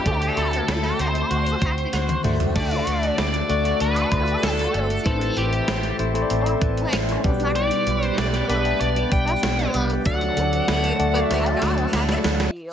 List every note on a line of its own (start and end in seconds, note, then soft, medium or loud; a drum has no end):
0.00 0.37 D4 medium
0.00 0.12 G4 medium
0.05 0.28 D2 loud
0.05 0.95 D3 medium
0.05 0.28 A3 medium
0.05 0.68 A3 medium
0.05 0.29 D4 medium
0.05 0.29 F#4 medium
0.05 0.39 G4 medium
0.05 0.29 C5 medium
0.05 kick loud
0.05 closed hi-hat medium
0.22 closed hi-hat medium
0.36 0.59 D2 medium
0.36 1.29 A3 medium
0.36 0.98 C4 medium
0.36 1.30 D4 medium
0.36 1.30 F#4 medium
0.36 1.01 A4 medium
0.36 1.30 B5 medium
0.36 closed hi-hat medium
0.53 closed hi-hat soft
0.68 0.91 D2 medium
0.68 2.24 A3 medium
0.68 snare loud
0.68 closed hi-hat medium
0.84 closed hi-hat medium
0.99 1.22 D2 medium
0.99 1.61 C4 medium
0.99 2.21 C5 medium
0.99 closed hi-hat medium
1.15 closed hi-hat medium
1.30 1.53 D2 medium
1.30 1.93 F#4 medium
1.30 closed hi-hat medium
1.47 closed hi-hat medium
1.62 1.84 D2 medium
1.62 2.62 C4 medium
1.62 kick medium
1.62 closed hi-hat medium
1.78 closed hi-hat soft
1.93 2.16 D2 medium
1.93 3.21 F#4 medium
1.93 snare medium
1.93 closed hi-hat medium
2.09 closed hi-hat medium
2.09 high tom medium
2.24 2.47 D2 medium
2.24 2.47 A3 medium
2.24 2.55 A3 medium
2.24 2.48 D4 medium
2.24 2.48 F#4 medium
2.24 2.48 C5 medium
2.24 closed hi-hat medium
2.24 mid tom medium
2.40 closed hi-hat soft
2.40 floor tom medium
2.55 2.78 D2 loud
2.55 3.45 D3 medium
2.55 3.25 A3 medium
2.55 2.87 A3 medium
2.55 3.25 D4 medium
2.55 3.25 F#4 medium
2.55 5.03 F#4 medium
2.55 7.21 A4 medium
2.55 5.03 D5 medium
2.55 3.26 D5 medium
2.55 3.18 D5 loud
2.55 7.21 A5 medium
2.55 kick loud
2.55 closed hi-hat medium
2.55 crash medium
2.71 closed hi-hat soft
2.87 3.09 D2 medium
2.87 4.12 A3 medium
2.87 closed hi-hat medium
3.03 closed hi-hat medium
3.18 3.41 D2 medium
3.18 3.34 C4 medium
3.18 3.81 D5 medium
3.18 snare loud
3.18 closed hi-hat medium
3.34 3.80 D4 medium
3.34 closed hi-hat medium
3.49 3.72 D2 loud
3.49 3.61 A3 medium
3.49 3.61 D4 medium
3.49 3.61 F#4 medium
3.49 5.12 F#4 medium
3.49 3.61 D5 medium
3.49 closed hi-hat medium
3.64 4.57 A3 medium
3.64 4.58 D4 medium
3.64 4.58 F#4 medium
3.64 4.58 D5 medium
3.64 closed hi-hat medium
3.80 4.03 D2 loud
3.80 4.42 D4 medium
3.80 4.45 B4 medium
3.80 closed hi-hat medium
3.96 closed hi-hat medium
4.12 4.34 D2 medium
4.12 4.74 A3 medium
4.12 kick medium
4.12 closed hi-hat medium
4.28 closed hi-hat soft
4.43 4.65 D2 medium
4.43 5.12 D4 medium
4.43 5.05 A4 medium
4.43 snare loud
4.43 closed hi-hat medium
4.59 closed hi-hat medium
4.74 4.97 G1 medium
4.74 5.68 A3 medium
4.74 closed hi-hat medium
4.90 closed hi-hat soft
5.05 5.28 A1 loud
5.05 5.95 A2 medium
5.05 5.36 E3 medium
5.05 5.75 A3 medium
5.05 5.75 C4 medium
5.05 7.22 E4 medium
5.05 5.75 E4 medium
5.05 5.38 A4 medium
5.05 7.22 C5 medium
5.05 5.75 C5 medium
5.05 kick loud
5.05 closed hi-hat medium
5.21 closed hi-hat medium
5.37 5.59 A1 medium
5.37 6.61 E3 medium
5.37 5.96 G4 medium
5.37 closed hi-hat medium
5.53 closed hi-hat soft
5.68 5.91 A1 medium
5.68 6.29 C4 medium
5.68 snare loud
5.68 closed hi-hat medium
5.83 closed hi-hat medium
5.99 6.22 A1 medium
5.99 6.11 A3 medium
5.99 6.11 C4 medium
5.99 6.11 E4 medium
5.99 7.31 E4 medium
5.99 6.11 C5 medium
5.99 closed hi-hat medium
6.14 7.07 A3 medium
6.14 7.08 C4 medium
6.14 7.08 E4 medium
6.14 6.22 C5 medium
6.14 closed hi-hat medium
6.22 7.11 D5 loud
6.30 6.53 A1 loud
6.30 6.92 C4 medium
6.30 closed hi-hat loud
6.46 closed hi-hat medium
6.61 6.84 A1 medium
6.61 7.24 E3 medium
6.61 kick loud
6.61 closed hi-hat medium
6.77 closed hi-hat soft
6.93 7.16 A1 medium
6.93 7.31 C4 medium
6.93 snare loud
6.93 closed hi-hat medium
7.09 closed hi-hat medium
7.24 7.69 B1 medium
7.24 8.14 B2 medium
7.24 7.55 G3 medium
7.24 8.24 B3 medium
7.24 8.24 D4 medium
7.24 8.25 G4 medium
7.24 10.03 G4 medium
7.24 10.03 B4 medium
7.24 12.51 D5 medium
7.24 8.25 D5 loud
7.24 10.03 B5 medium
7.24 kick loud
7.24 closed hi-hat medium
7.40 closed hi-hat soft
7.55 7.86 G3 medium
7.55 8.05 D5 medium
7.55 closed hi-hat medium
7.71 closed hi-hat medium
7.87 8.09 B1 medium
7.87 9.11 G3 medium
7.87 closed hi-hat medium
8.03 8.17 C5 medium
8.03 closed hi-hat soft
8.18 8.41 B1 medium
8.18 8.34 A3 medium
8.18 8.47 D5 medium
8.18 snare loud
8.18 closed hi-hat medium
8.34 8.80 B3 medium
8.34 closed hi-hat medium
8.49 8.72 B1 medium
8.49 8.61 B3 medium
8.49 8.61 D4 medium
8.49 10.99 D4 medium
8.49 8.61 G4 medium
8.49 8.80 B4 medium
8.49 8.61 D5 medium
8.49 closed hi-hat medium
8.65 9.58 B3 medium
8.65 9.58 D4 medium
8.65 9.58 G4 medium
8.65 9.58 E5 medium
8.65 closed hi-hat medium
8.80 9.03 B1 loud
8.80 9.42 B3 medium
8.80 9.10 D5 medium
8.80 closed hi-hat medium
8.96 closed hi-hat medium
9.12 9.34 B1 loud
9.12 9.73 G3 medium
9.12 9.71 G5 loud
9.12 kick loud
9.12 closed hi-hat medium
9.28 closed hi-hat medium
9.43 9.66 B1 medium
9.43 10.12 B3 medium
9.43 snare loud
9.43 closed hi-hat loud
9.59 closed hi-hat medium
9.74 9.97 C2 medium
9.74 10.06 G3 medium
9.74 closed hi-hat medium
9.90 closed hi-hat soft
10.05 10.28 D2 loud
10.05 10.95 D3 medium
10.05 10.36 F#3 medium
10.05 10.75 A3 medium
10.05 10.75 D4 medium
10.05 12.51 F#4 medium
10.05 10.75 F#4 medium
10.05 12.51 A4 medium
10.05 10.76 D5 medium
10.05 11.26 F#5 loud
10.05 kick loud
10.05 closed hi-hat medium
10.21 closed hi-hat medium
10.37 10.59 D2 medium
10.37 11.61 F#3 medium
10.37 closed hi-hat medium
10.53 closed hi-hat medium
10.68 10.91 D2 loud
10.68 11.30 A3 medium
10.68 snare loud
10.68 closed hi-hat medium
10.84 closed hi-hat medium
10.99 11.22 D2 loud
10.99 11.11 A3 medium
10.99 11.11 D4 medium
10.99 12.51 D4 medium
10.99 11.11 F#4 medium
10.99 11.11 D5 medium
10.99 closed hi-hat medium
11.14 12.08 A3 medium
11.14 12.08 D4 medium
11.14 12.08 F#4 medium
11.14 12.08 D5 loud
11.14 closed hi-hat medium
11.26 11.89 E5 loud
11.31 11.53 D2 loud
11.31 11.93 A3 medium
11.31 snare medium
11.31 closed hi-hat medium
11.46 closed hi-hat medium
11.62 11.84 D2 loud
11.62 12.24 F#3 medium
11.62 snare medium
11.62 closed hi-hat medium
11.78 closed hi-hat soft
11.93 12.16 D2 medium
11.93 12.51 A3 medium
11.93 snare medium
11.93 closed hi-hat medium
12.09 snare medium
12.09 closed hi-hat medium
12.24 12.47 D2 medium
12.24 12.51 F#3 medium
12.24 snare medium
12.24 open hi-hat medium
12.40 snare medium
12.40 closed hi-hat soft